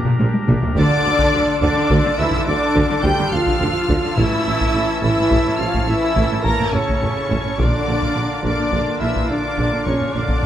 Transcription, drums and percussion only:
0.05 taiko mid medium
0.20 taiko high loud
0.34 taiko high medium
0.48 taiko mid loud
0.62 taiko low medium
0.76 taiko loud
1.19 taiko medium
1.62 taiko medium
1.90 taiko medium
2.32 taiko medium
2.76 taiko medium
3.04 taiko medium
3.18 taiko low-mid medium
3.32 taiko low-mid medium
3.46 taiko medium
3.61 taiko low-mid medium
3.89 taiko medium
4.18 taiko loud
4.61 taiko medium
5.03 taiko medium
5.32 taiko medium
5.74 taiko medium
6.17 taiko medium
6.45 taiko medium
6.60 taiko low-mid soft
6.75 taiko low-mid medium
6.89 taiko medium
7.03 taiko low-mid medium
7.31 taiko medium
7.59 taiko medium
8.02 taiko medium
8.45 taiko medium
8.73 taiko medium
9.16 taiko medium
9.58 taiko medium
9.87 taiko medium
10.00 taiko low-mid soft
10.15 taiko low-mid soft
10.29 taiko medium
10.43 taiko low-mid soft

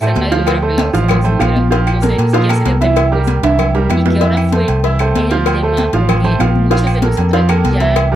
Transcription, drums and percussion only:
0.00 cowbell medium
0.00 high conga soft
0.00 low agogo loud
0.00 claves medium
0.15 cowbell medium
0.15 high conga medium
0.15 low timbale medium
0.15 low agogo medium
0.32 cowbell medium
0.47 cowbell loud
0.47 high conga soft
0.47 low agogo loud
0.47 claves medium
0.63 high conga soft
0.78 cowbell medium
0.78 high conga loud
0.78 low agogo medium
0.95 cowbell medium
1.08 cowbell loud
1.08 high conga soft
1.08 low conga medium
1.08 low agogo loud
1.08 claves medium
1.25 high conga soft
1.25 low conga medium
1.25 low agogo medium
1.40 cowbell medium
1.40 high conga medium
1.40 low timbale medium
1.40 low agogo loud
1.40 claves medium
1.56 high conga medium
1.72 cowbell loud
1.72 low agogo medium
1.87 low agogo loud
1.87 claves medium
2.03 cowbell medium
2.03 high conga loud
2.18 cowbell medium
2.18 low agogo loud
2.34 cowbell loud
2.34 high conga soft
2.49 cowbell medium
2.49 high conga soft
2.49 low agogo loud
2.49 claves medium
2.66 cowbell medium
2.66 high conga medium
2.66 low timbale medium
2.66 low agogo medium
2.81 cowbell medium
2.81 high conga medium
2.96 cowbell loud
2.96 high conga soft
2.96 low agogo loud
2.96 claves medium
3.12 high conga soft
3.27 cowbell medium
3.27 high conga medium
3.27 low agogo medium
3.43 cowbell medium
3.43 high timbale loud
3.58 cowbell loud
3.58 high conga soft
3.58 low conga medium
3.58 high timbale medium
3.58 low agogo loud
3.58 claves medium
3.75 high conga soft
3.75 low conga medium
3.75 high timbale medium
3.75 low agogo medium
3.90 cowbell medium
3.90 high conga medium
3.90 low timbale medium
3.90 low agogo loud
3.90 claves medium
4.05 high conga medium
4.05 low timbale loud
4.21 cowbell loud
4.21 high conga soft
4.21 low agogo medium
4.37 high conga soft
4.37 low agogo loud
4.37 claves medium
4.52 cowbell medium
4.52 high conga medium
4.68 cowbell medium
4.68 low agogo medium
4.84 cowbell loud
4.84 high conga soft
4.99 cowbell medium
4.99 high conga soft
4.99 low agogo loud
4.99 claves medium
5.15 cowbell medium
5.15 high conga medium
5.15 low agogo medium
5.31 cowbell medium
5.46 cowbell loud
5.46 high conga soft
5.46 low agogo loud
5.46 claves medium
5.63 high conga soft
5.77 cowbell medium
5.77 high conga medium
5.77 low agogo medium
5.93 cowbell medium
6.09 cowbell loud
6.09 high conga soft
6.09 low conga medium
6.09 low agogo loud
6.09 claves medium
6.24 high conga soft
6.24 low conga medium
6.24 low agogo medium
6.39 cowbell medium
6.39 high conga medium
6.39 low timbale medium
6.39 low agogo loud
6.39 claves medium
6.56 high conga medium
6.71 cowbell loud
6.71 high conga soft
6.71 low agogo medium
6.87 high conga soft
6.87 low agogo loud
6.87 claves medium
7.02 cowbell medium
7.02 high conga loud
7.17 cowbell medium
7.17 low agogo medium
7.33 cowbell loud
7.33 high conga soft
7.49 cowbell medium
7.49 high conga soft
7.49 low agogo loud
7.49 claves medium
7.64 cowbell medium
7.64 high conga medium
7.64 low agogo medium
7.80 cowbell medium
7.80 high conga medium
7.96 cowbell loud
7.96 high conga soft
7.96 low agogo loud
7.96 claves medium
8.11 high conga soft

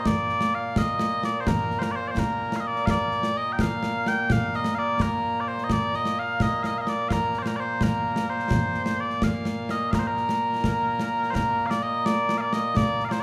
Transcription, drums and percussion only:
0.06 concert bass drum medium
0.06 snare loud
0.29 snare soft
0.41 snare medium
0.76 concert bass drum medium
0.76 snare loud
0.99 snare medium
1.23 snare medium
1.47 concert bass drum medium
1.47 snare loud
1.71 snare soft
1.82 snare medium
2.17 concert bass drum medium
2.17 snare loud
2.52 snare medium
2.76 snare soft
2.87 concert bass drum medium
2.87 snare loud
3.11 snare soft
3.23 snare medium
3.59 concert bass drum medium
3.59 snare loud
3.83 snare medium
4.06 snare medium
4.30 concert bass drum medium
4.30 snare loud
4.54 snare soft
4.64 snare medium
5.00 concert bass drum medium
5.00 snare medium
5.58 snare soft
5.70 concert bass drum medium
5.70 snare medium
5.94 snare soft
6.05 snare medium
6.40 concert bass drum soft
6.40 snare medium
6.64 snare medium
6.87 snare medium
7.10 concert bass drum medium
7.10 snare medium
7.34 snare soft
7.46 snare medium
7.81 concert bass drum medium
7.81 snare loud
8.16 snare medium
8.39 snare soft
8.51 concert bass drum medium
8.51 snare loud
8.74 snare soft
8.86 snare medium
9.10 snare soft
9.22 concert bass drum medium
9.22 snare loud
9.45 snare medium
9.69 snare medium
9.93 concert bass drum medium
9.93 snare medium
10.17 snare soft
10.29 snare medium
10.53 snare soft
10.64 concert bass drum medium
10.64 snare medium
10.99 snare medium
11.23 snare soft
11.35 concert bass drum medium
11.35 snare medium
11.71 snare medium
12.06 snare loud
12.29 snare medium
12.53 snare medium
12.77 concert bass drum medium
12.77 snare loud
13.00 snare soft
13.11 snare medium

